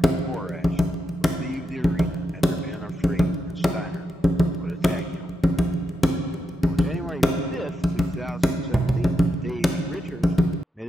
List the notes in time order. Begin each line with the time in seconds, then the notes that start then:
0.04 high conga
0.19 high conga
0.34 high conga
0.49 high conga
0.64 high conga
0.79 high conga
0.94 high conga
1.09 high conga
1.24 high conga
1.54 high conga
1.69 high conga
1.84 high conga
1.99 high conga
2.14 high conga
2.29 high conga
2.43 high conga
2.58 high conga
2.74 high conga
2.89 high conga
3.04 high conga
3.19 high conga
3.34 high conga
3.50 high conga
3.64 high conga
3.94 high conga
4.10 high conga
4.24 high conga
4.39 high conga
4.55 high conga
4.70 high conga
4.84 high conga
4.99 high conga
5.14 high conga
5.29 high conga
5.44 high conga
5.59 high conga
5.74 high conga
5.89 high conga
6.03 high conga
6.34 high conga
6.49 high conga
6.63 high conga
6.79 high conga
6.94 high conga
7.09 high conga
7.23 high conga
7.39 high conga
7.54 high conga
7.69 high conga
7.84 high conga
7.99 high conga
8.14 high conga
8.28 high conga
8.43 high conga
8.74 high conga, low conga
8.89 high conga, low conga
9.04 high conga
9.19 high conga
9.34 high conga
9.49 high conga
9.64 high conga
9.79 high conga
9.94 high conga
10.08 high conga
10.23 high conga
10.38 high conga
10.53 high conga